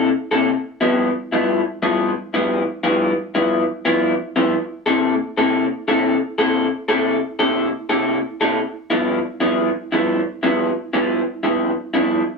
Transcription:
0.31 C3 A#3 E4 A4
0.81 G2 F3 B3 E4
1.32 G2 F3 B3 E4
1.82 G2 F3 B3 E4
2.34 G2 F3 B3 E4
2.83 G2 F3 B3 E4
3.35 G2 F3 B3 E4
3.85 G2 F3 B3 E4
4.36 G2 F3 B3 E4
4.86 C3 A#3 E4 A4
5.37 C3 A#3 E4 A4
5.88 C3 A#3 E4 A4
6.38 C3 A#3 E4 A4
6.88 C3 A#3 E4 A4
7.39 C3 A#3 E4 A4
7.89 C3 A#3 E4 A4
8.41 C3 A#3 E4 A4
8.90 G2 F3 B3 E4
9.40 G2 F3 B3 E4
9.92 G2 F3 B3 E4
10.43 G2 F3 B3 E4
10.93 G2 F3 B3 E4
11.43 G2 F3 B3 E4
11.94 G2 F3 B3 E4

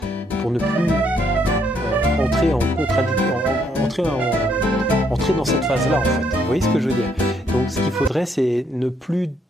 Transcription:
0.02 G2 G3 B3 E4 G4
0.30 E2 G3 B3 E4 G4
0.59 D2 G3 B3 E4 G4 D5
0.75 D#5
0.87 B1 G3 B3 E4 G4 E5
1.04 F#5
1.16 G1 D3 F3 B3 D4 G4 F5
1.34 E5
1.44 A1 D3 F3 B3 D4 G4 D5
1.61 C5
1.74 B1 D3 F3 B3 D4 G4 B4
1.91 D5
2.02 D2 D3 F3 B3 D4 G4 F5
2.18 D#5
2.31 C2 C3 G3 B3 E4 G4 E5
2.59 E2 C3 G3 B3 E4 G4
2.77 F5
2.88 G2 C3 G3 B3 E4 G4 E5
3.06 C5
3.17 F#2 C3 G3 B3 E4 G4
3.34 C5
3.45 E2 E3 B3 D4 G#4 E5
3.62 muted upright bass stroke
3.75 D2 E3 B3 D4 G#4
3.92 muted upright bass stroke
4.03 B1 E3 B3 D4 G#4
4.19 F5, muted upright bass stroke
4.32 G#1 E3 B3 D4 G#4 E5
4.48 C5
4.61 A1 E3 G3 C4 E4 A4
4.78 C5
4.89 C2 E3 G3 C4 E4 A4 E5
5.18 G1 E3 G3 C4 E4 A4
5.46 B1 E3 G3 C4 E4 A4
5.62 F5
5.75 C2 C3 G3 A#3 D#4 G4 D#5
5.90 C5
6.03 D#2 C3 G3 A#3 D#4 G4
6.20 C5
6.32 F2 F3 C4 D#4 A4 D#5
6.60 A2 F3 C4 D#4 A4
6.89 G2 G3 B3 E4 G4
7.06 muted upright bass stroke
7.17 F#2 G3 B3 E4 G4
7.47 E2 G3 B3 E4 G4
7.75 G2 G3 B3 E4 G4
7.93 B4
8.04 F#2

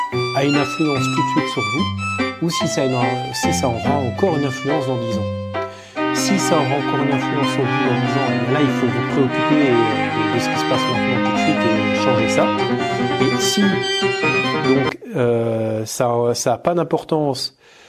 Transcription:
0.13 B2 D6
0.45 F6
0.54 D4 G4 E6
0.87 D6
0.95 C3 E6
1.17 B5
1.36 C4 G4 C6
1.57 D6
1.77 G2 C6
1.98 E6
2.19 C4 G4 D6
2.52 C6
2.60 A2 E5
2.92 F5
3.02 C4 G4 G5
3.34 A5
3.43 F2 C4 A4 G5
3.75 F5
3.84 G2 B3 G4 E5
4.17 D5
4.26 C3 D5
4.69 E4 G4 C5
5.11 G2
5.54 E4 G4
5.96 C3 D#4 G4 D#5
6.16 C4 D#4
6.29 F5
6.38 D#4 G4 G5
6.58 C4 D#4
6.70 G#5
6.80 D#4 G4 G5
7.00 C4 D#4
7.12 G#5
7.21 D#4 G4 G5
7.42 C4 D#4 C6
7.63 D4 G4 G#5
7.84 B3 F4
7.96 G5
8.05 D4 G4 F5
8.26 B3 F4 D#5
8.47 D4 G4 D5
8.68 B3 F4
8.88 D4 G4
9.09 B3 F4
9.30 D#3 D#4 G4 D#5
9.51 C4 D#4
9.62 F5
9.71 D#4 G4 G5
9.92 C4 D#4
10.03 G#5
10.11 D#4 G4 G5
10.33 C4 D#4
10.43 G#5
10.53 D#4 G4 G5
10.74 C4 D#4 C6
10.94 G#2 C4 G#4 G#5
11.15 D#4 C5
11.25 G5
11.34 C4 G#4 F5
11.56 D#4 C5 D#5
11.76 C4 G#4 C5
11.97 D#4 C5
12.18 C4 G#4
12.39 D#4 C5
12.58 B2 G3 G4 G5
12.69 B2 B3
12.79 B2 D4 F5
12.89 B2 G3
12.99 B2 B3 G5
13.10 B2 D4
13.20 B2 G3 D6
13.30 B2 B3
13.41 B2 G3 G6
13.61 B2 D4 G#6
13.71 B2 G3
13.81 G6
14.01 B2 G3 F6
14.23 C3 D#3 D#6
14.33 C3 G3
14.44 C3 C4 C6
14.54 C3 D#3
14.64 C3 G3 D6
14.74 C3 C4
14.84 C3 D#3 C6

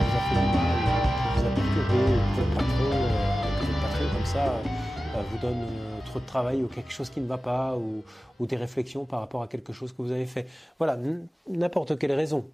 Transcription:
Already playing: G5
0.01 C2 C3 G3, kick, closed hi-hat
0.34 G2 E4 A#4 D5, closed hi-hat
0.53 E2 C3 A3 D#5, snare, closed hi-hat
0.73 C5
0.84 A#1 C3 G3 A#4 D5, closed hi-hat
0.90 D#4 E4 G4 A#4
0.95 A#4 D5
1.04 C2 C3 G3 C5, kick, snare, closed hi-hat
1.24 A#4
1.36 C2 E4 A#4 D5, kick, snare, closed hi-hat
1.40 G4
1.55 G2 C3 A3 D#4, snare, closed hi-hat
1.75 G4
1.87 G2 C3 G3 A#4 D5, closed hi-hat
1.92 F4
1.96 E4 A#4 D5
2.07 G1 G2 D3 A#3 D4 F4, kick, closed hi-hat
2.39 D2 F4 A4 B4, snare, closed hi-hat
2.58 B1 G2 E3 D5, snare, closed hi-hat
2.90 F1 G2 D3 A4 B4 F5, snare, closed hi-hat
2.99 F4 A4 B4
3.10 G1 G2 D3, kick, snare, closed hi-hat
3.42 G1 F4 A4 B4 D5, snare, closed hi-hat
3.61 D2 G2 E3 D5, snare, closed hi-hat
3.94 D2 G2 D3 A4 B4 D5, closed hi-hat
4.02 F4 A4 B4
4.12 F1 F2 C3, kick, closed hi-hat
4.45 C2 D#4 G4 A4, snare, closed hi-hat
4.63 A1 F2 D3 F#5, snare, closed hi-hat
4.96 D#2 F2 C3 G4 A4 G5, snare, closed hi-hat
5.05 D#4 G4 A4
5.15 F1 F2 C3, kick, snare, closed hi-hat
5.39 F5
5.46 F1 D#4 G4 A4 F5, kick, snare, closed hi-hat
5.66 C2 F2 D3, snare, closed hi-hat
5.98 B1 F2 C3 G4 A4 D#5, closed hi-hat
6.07 D#4 G4 A4
6.17 C2 C3 G3, kick, closed hi-hat
6.49 G2 D4 E4 A#4, snare, closed hi-hat
6.68 E2 C3 A3 D#5, snare, closed hi-hat
7.00 A#1 C3 G3 E4 A#4 E5, closed hi-hat
7.10 D4 E4 A#4
7.20 C2 C3 G3 C5, kick, closed hi-hat
7.51 C2 D4 E4 C5, closed hi-hat
7.55 C5, snare
7.72 G2 C3 A3, snare, closed hi-hat
8.03 G2 C3 G3 E4 A#4, closed hi-hat
8.07 A#4
8.13 D4 E4 C5
8.23 C2 C3 G3 C5, kick, closed hi-hat
8.55 G2 D4 E4 A#4, closed hi-hat
8.74 E2 C3 A3, snare, closed hi-hat
9.06 A#1 C3 G3 E4 A4 A#4, snare, closed hi-hat
9.16 D4 E4 A#4
9.25 C2 C3 G3 D4 F4 A4 A#4, kick, snare, closed hi-hat
9.58 C2 D4 E4 A#4, kick, snare, closed hi-hat
9.76 G2 C3 A3, snare, closed hi-hat
10.09 G2 C3 G3 E4 A#4, snare
10.18 D4 E4 A#4, floor tom

